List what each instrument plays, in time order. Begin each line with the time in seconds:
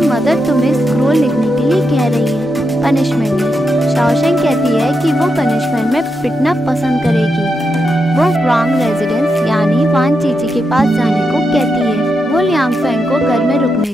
Already playing: ambient pad D3 C4 E4 G4 D5, handpan A3, soft synth lead D5
0.00 ambient pad D4
0.20 soft synth lead C5 D5
0.74 soft synth lead B4
2.59 handpan E4
3.30 handpan F#4, soft synth lead D5
3.78 soft synth lead E5
4.07 handpan D4
4.81 soft synth lead F#5
6.81 ambient pad E3, soft synth lead G5
7.05 handpan E3
7.32 ambient pad B3
7.84 soft synth lead F#5
7.90 ambient pad G4
8.35 soft synth lead E5
8.86 soft synth lead D5
10.79 handpan A3
10.83 soft synth lead F#5
11.81 soft synth lead D5
12.83 soft synth lead E5
13.21 handpan B4